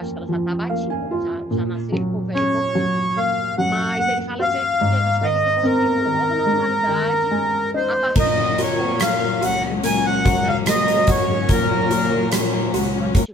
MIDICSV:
0, 0, Header, 1, 7, 480
1, 0, Start_track
1, 0, Tempo, 825309
1, 881, Time_signature, 4, 2, 24, 8
1, 3282, Tempo, 834492
1, 7665, End_track
2, 0, Start_track
2, 0, Title_t, "Accordion"
2, 0, Program_c, 0, 21
2, 1365, Note_on_c, 0, 73, 72
2, 1846, Note_on_c, 0, 77, 75
2, 1856, Note_off_c, 0, 73, 0
2, 2066, Note_off_c, 0, 77, 0
2, 2083, Note_on_c, 0, 78, 73
2, 2315, Note_off_c, 0, 78, 0
2, 2324, Note_on_c, 0, 78, 81
2, 2431, Note_off_c, 0, 78, 0
2, 2569, Note_on_c, 0, 77, 89
2, 3046, Note_on_c, 0, 75, 73
2, 3059, Note_off_c, 0, 77, 0
2, 3288, Note_on_c, 0, 70, 70
2, 3291, Note_off_c, 0, 75, 0
2, 4470, Note_off_c, 0, 70, 0
2, 4502, Note_on_c, 0, 72, 60
2, 4721, Note_off_c, 0, 72, 0
2, 4750, Note_on_c, 0, 75, 73
2, 4989, Note_off_c, 0, 75, 0
2, 4995, Note_on_c, 0, 73, 66
2, 5226, Note_on_c, 0, 77, 70
2, 5232, Note_off_c, 0, 73, 0
2, 5467, Note_off_c, 0, 77, 0
2, 5469, Note_on_c, 0, 78, 79
2, 5574, Note_off_c, 0, 78, 0
2, 5702, Note_on_c, 0, 80, 75
2, 5822, Note_off_c, 0, 80, 0
2, 5823, Note_on_c, 0, 78, 84
2, 6065, Note_off_c, 0, 78, 0
2, 6065, Note_on_c, 0, 77, 79
2, 6117, Note_off_c, 0, 77, 0
2, 6183, Note_on_c, 0, 75, 81
2, 6423, Note_off_c, 0, 75, 0
2, 6424, Note_on_c, 0, 73, 75
2, 6661, Note_on_c, 0, 70, 64
2, 6662, Note_off_c, 0, 73, 0
2, 7107, Note_off_c, 0, 70, 0
2, 7665, End_track
3, 0, Start_track
3, 0, Title_t, "Clean electric guitar"
3, 0, Program_c, 1, 27
3, 4727, Note_on_c, 1, 46, 65
3, 4730, Note_on_c, 1, 70, 55
3, 4852, Note_on_c, 1, 66, 44
3, 4970, Note_off_c, 1, 70, 0
3, 4972, Note_on_c, 1, 70, 51
3, 5084, Note_off_c, 1, 66, 0
3, 5091, Note_on_c, 1, 66, 45
3, 5208, Note_on_c, 1, 54, 53
3, 5326, Note_off_c, 1, 70, 0
3, 5329, Note_on_c, 1, 70, 46
3, 5443, Note_off_c, 1, 66, 0
3, 5450, Note_on_c, 1, 66, 47
3, 5573, Note_on_c, 1, 61, 46
3, 5685, Note_off_c, 1, 46, 0
3, 5692, Note_on_c, 1, 46, 60
3, 5693, Note_off_c, 1, 70, 0
3, 5696, Note_on_c, 1, 70, 53
3, 5805, Note_off_c, 1, 66, 0
3, 5811, Note_on_c, 1, 66, 44
3, 5927, Note_off_c, 1, 70, 0
3, 5929, Note_on_c, 1, 70, 52
3, 6042, Note_off_c, 1, 66, 0
3, 6049, Note_on_c, 1, 66, 44
3, 6161, Note_off_c, 1, 54, 0
3, 6168, Note_on_c, 1, 54, 53
3, 6285, Note_off_c, 1, 70, 0
3, 6287, Note_on_c, 1, 70, 50
3, 6401, Note_off_c, 1, 66, 0
3, 6408, Note_on_c, 1, 66, 46
3, 6520, Note_off_c, 1, 61, 0
3, 6527, Note_on_c, 1, 61, 48
3, 6636, Note_off_c, 1, 46, 0
3, 6643, Note_on_c, 1, 46, 70
3, 6645, Note_off_c, 1, 70, 0
3, 6647, Note_on_c, 1, 70, 60
3, 6760, Note_off_c, 1, 66, 0
3, 6767, Note_on_c, 1, 66, 49
3, 6885, Note_off_c, 1, 70, 0
3, 6887, Note_on_c, 1, 70, 54
3, 6999, Note_off_c, 1, 66, 0
3, 7006, Note_on_c, 1, 66, 50
3, 7122, Note_off_c, 1, 54, 0
3, 7128, Note_on_c, 1, 54, 61
3, 7244, Note_off_c, 1, 70, 0
3, 7246, Note_on_c, 1, 70, 51
3, 7358, Note_off_c, 1, 66, 0
3, 7364, Note_on_c, 1, 66, 51
3, 7474, Note_off_c, 1, 61, 0
3, 7481, Note_on_c, 1, 61, 46
3, 7594, Note_off_c, 1, 46, 0
3, 7601, Note_off_c, 1, 70, 0
3, 7601, Note_on_c, 1, 46, 62
3, 7604, Note_on_c, 1, 70, 55
3, 7665, Note_off_c, 1, 46, 0
3, 7665, Note_off_c, 1, 54, 0
3, 7665, Note_off_c, 1, 61, 0
3, 7665, Note_off_c, 1, 66, 0
3, 7665, Note_off_c, 1, 70, 0
3, 7665, End_track
4, 0, Start_track
4, 0, Title_t, "Felt piano"
4, 0, Program_c, 2, 0
4, 0, Control_c, 2, 64, 127
4, 0, Note_on_c, 2, 41, 48
4, 0, Note_on_c, 2, 53, 37
4, 0, Note_on_c, 2, 58, 40
4, 0, Note_on_c, 2, 61, 42
4, 158, Note_off_c, 2, 53, 0
4, 167, Note_on_c, 2, 53, 39
4, 376, Note_off_c, 2, 61, 0
4, 398, Note_off_c, 2, 58, 0
4, 404, Note_on_c, 2, 77, 47
4, 407, Note_on_c, 2, 58, 41
4, 514, Note_off_c, 2, 77, 0
4, 524, Note_on_c, 2, 80, 54
4, 645, Note_on_c, 2, 65, 45
4, 858, Note_off_c, 2, 80, 0
4, 860, Note_off_c, 2, 41, 0
4, 861, Note_off_c, 2, 53, 0
4, 868, Note_off_c, 2, 58, 0
4, 875, Note_off_c, 2, 65, 0
4, 876, Note_on_c, 2, 46, 50
4, 887, Control_c, 2, 64, 0
4, 997, Control_c, 2, 64, 127
4, 1118, Note_on_c, 2, 54, 40
4, 1362, Note_on_c, 2, 61, 43
4, 1592, Note_off_c, 2, 54, 0
4, 1600, Note_on_c, 2, 54, 38
4, 1841, Note_on_c, 2, 58, 39
4, 2075, Note_off_c, 2, 54, 0
4, 2083, Note_on_c, 2, 54, 39
4, 2297, Note_off_c, 2, 61, 0
4, 2310, Note_off_c, 2, 58, 0
4, 2319, Note_on_c, 2, 58, 35
4, 2555, Note_on_c, 2, 66, 44
4, 2773, Note_off_c, 2, 46, 0
4, 2779, Note_off_c, 2, 54, 0
4, 2784, Note_off_c, 2, 58, 0
4, 2790, Note_off_c, 2, 66, 0
4, 2796, Note_on_c, 2, 44, 48
4, 2806, Control_c, 2, 64, 0
4, 2908, Control_c, 2, 64, 127
4, 3032, Note_on_c, 2, 51, 39
4, 3275, Note_on_c, 2, 60, 46
4, 3509, Note_off_c, 2, 51, 0
4, 3518, Note_on_c, 2, 51, 38
4, 3753, Note_on_c, 2, 56, 37
4, 3988, Note_off_c, 2, 51, 0
4, 3996, Note_on_c, 2, 51, 41
4, 4220, Note_off_c, 2, 60, 0
4, 4234, Note_off_c, 2, 56, 0
4, 4241, Note_on_c, 2, 80, 49
4, 4242, Note_on_c, 2, 56, 37
4, 4469, Note_off_c, 2, 80, 0
4, 4489, Note_on_c, 2, 63, 44
4, 4490, Note_on_c, 2, 75, 51
4, 4706, Note_off_c, 2, 51, 0
4, 4707, Note_off_c, 2, 44, 0
4, 4715, Note_off_c, 2, 56, 0
4, 4715, Note_off_c, 2, 75, 0
4, 4724, Note_off_c, 2, 63, 0
4, 4727, Note_on_c, 2, 58, 58
4, 4739, Control_c, 2, 64, 0
4, 4839, Control_c, 2, 64, 127
4, 4974, Note_on_c, 2, 66, 38
4, 5204, Note_off_c, 2, 58, 0
4, 5212, Note_on_c, 2, 58, 45
4, 5441, Note_off_c, 2, 66, 0
4, 5449, Note_on_c, 2, 66, 41
4, 5683, Note_off_c, 2, 58, 0
4, 5692, Note_on_c, 2, 58, 39
4, 5925, Note_off_c, 2, 66, 0
4, 5934, Note_on_c, 2, 66, 44
4, 6169, Note_off_c, 2, 58, 0
4, 6177, Note_on_c, 2, 58, 42
4, 6404, Note_off_c, 2, 66, 0
4, 6412, Note_on_c, 2, 66, 47
4, 6638, Note_off_c, 2, 58, 0
4, 6647, Note_on_c, 2, 58, 58
4, 6874, Note_off_c, 2, 66, 0
4, 6882, Note_on_c, 2, 66, 39
4, 7114, Note_off_c, 2, 58, 0
4, 7123, Note_on_c, 2, 58, 50
4, 7353, Note_off_c, 2, 66, 0
4, 7362, Note_on_c, 2, 66, 48
4, 7589, Note_off_c, 2, 58, 0
4, 7598, Note_on_c, 2, 58, 46
4, 7665, Note_off_c, 2, 58, 0
4, 7665, Note_off_c, 2, 66, 0
4, 7665, End_track
5, 0, Start_track
5, 0, Title_t, "String section"
5, 0, Program_c, 3, 48
5, 4729, Note_on_c, 3, 54, 51
5, 4730, Note_on_c, 3, 58, 45
5, 4733, Note_on_c, 3, 61, 52
5, 7665, Note_off_c, 3, 54, 0
5, 7665, Note_off_c, 3, 58, 0
5, 7665, Note_off_c, 3, 61, 0
5, 7665, End_track
6, 0, Start_track
6, 0, Title_t, "Cello section"
6, 0, Program_c, 4, 48
6, 4729, Note_on_c, 4, 46, 76
6, 5430, Note_off_c, 4, 46, 0
6, 5454, Note_on_c, 4, 37, 79
6, 5911, Note_off_c, 4, 37, 0
6, 5935, Note_on_c, 4, 37, 70
6, 6389, Note_off_c, 4, 37, 0
6, 6408, Note_on_c, 4, 44, 73
6, 6630, Note_off_c, 4, 44, 0
6, 6648, Note_on_c, 4, 46, 89
6, 7340, Note_off_c, 4, 46, 0
6, 7363, Note_on_c, 4, 37, 75
6, 7665, Note_off_c, 4, 37, 0
6, 7665, End_track
7, 0, Start_track
7, 0, Title_t, "Drums"
7, 4727, Note_on_c, 9, 49, 67
7, 4729, Note_on_c, 9, 36, 80
7, 4784, Note_off_c, 9, 49, 0
7, 4786, Note_off_c, 9, 36, 0
7, 4974, Note_on_c, 9, 42, 55
7, 5031, Note_off_c, 9, 42, 0
7, 5211, Note_on_c, 9, 42, 77
7, 5217, Note_on_c, 9, 37, 98
7, 5268, Note_off_c, 9, 42, 0
7, 5274, Note_off_c, 9, 37, 0
7, 5457, Note_on_c, 9, 42, 58
7, 5514, Note_off_c, 9, 42, 0
7, 5693, Note_on_c, 9, 42, 65
7, 5751, Note_off_c, 9, 42, 0
7, 5935, Note_on_c, 9, 36, 74
7, 5936, Note_on_c, 9, 42, 54
7, 5993, Note_off_c, 9, 36, 0
7, 5994, Note_off_c, 9, 42, 0
7, 6168, Note_on_c, 9, 42, 82
7, 6174, Note_on_c, 9, 37, 92
7, 6225, Note_off_c, 9, 42, 0
7, 6232, Note_off_c, 9, 37, 0
7, 6294, Note_on_c, 9, 42, 48
7, 6352, Note_off_c, 9, 42, 0
7, 6404, Note_on_c, 9, 42, 64
7, 6408, Note_on_c, 9, 36, 68
7, 6461, Note_off_c, 9, 42, 0
7, 6465, Note_off_c, 9, 36, 0
7, 6644, Note_on_c, 9, 42, 71
7, 6646, Note_on_c, 9, 36, 83
7, 6701, Note_off_c, 9, 42, 0
7, 6704, Note_off_c, 9, 36, 0
7, 6885, Note_on_c, 9, 42, 59
7, 6942, Note_off_c, 9, 42, 0
7, 7120, Note_on_c, 9, 42, 85
7, 7126, Note_on_c, 9, 37, 96
7, 7177, Note_off_c, 9, 42, 0
7, 7183, Note_off_c, 9, 37, 0
7, 7364, Note_on_c, 9, 42, 61
7, 7421, Note_off_c, 9, 42, 0
7, 7599, Note_on_c, 9, 36, 71
7, 7599, Note_on_c, 9, 42, 76
7, 7656, Note_off_c, 9, 36, 0
7, 7656, Note_off_c, 9, 42, 0
7, 7665, End_track
0, 0, End_of_file